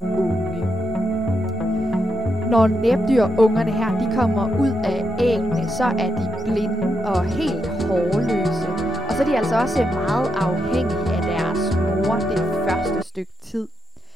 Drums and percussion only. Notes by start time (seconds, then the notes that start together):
7.15 shaker
7.31 shaker
7.47 shaker
7.63 low bongo, shaker
7.80 shaker
8.12 shaker
8.29 shaker
8.45 shaker
8.61 shaker
8.78 shaker
8.94 shaker
9.10 shaker
9.43 low bongo, shaker
9.59 shaker
9.75 shaker
9.92 shaker
10.08 shaker
10.24 low bongo, shaker
10.41 shaker
10.73 shaker
10.90 shaker
11.06 shaker
11.22 shaker
11.38 shaker
11.55 shaker
11.71 shaker
12.04 shaker
12.20 shaker
12.36 shaker
12.53 shaker
12.69 shaker
12.85 low bongo, shaker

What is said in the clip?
unge. Når næbdyr ungerne her, de kommer ud af æggene, så er de blinde og helt hårløse. Og så er de altså også meget afhængige af deres mor det første stykke tid.